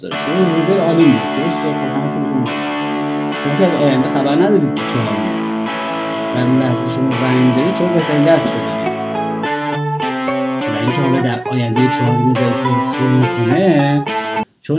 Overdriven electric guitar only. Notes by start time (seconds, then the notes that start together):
0.12 D3 A3 D4 F#4
1.00 D3 A3 D4 F#4
2.46 D3 A3 D4 F#4
3.32 D3 A3 D4 F#4
4.77 A2 E3 A3 C#4 E4
5.66 A2 E3 A3 C#4 E4
7.11 A2 E3 A3 C#4 E4
7.99 A2 E3 A3 C#4 E4
9.45 D3 D4
9.75 D3
10.02 C3 C4
10.61 D3 D4
10.90 F3 F4
11.78 D3 D4
12.07 D3
12.35 C3 C4
12.93 D3 D4
13.22 F3 F4
14.08 A2 A3
14.39 A2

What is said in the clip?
داره. شما رو ریور عالیم بودید درسته؟ خب همه پولتون مورد بوده. شما که از آینده خبر ندارید که چهار میاد. در اون لحظه که شما رنگ دارید شما بهترین دست رو دارید. و اینکه حالا در آینده چهار میاد و ایشون رو فول می‌کنه شما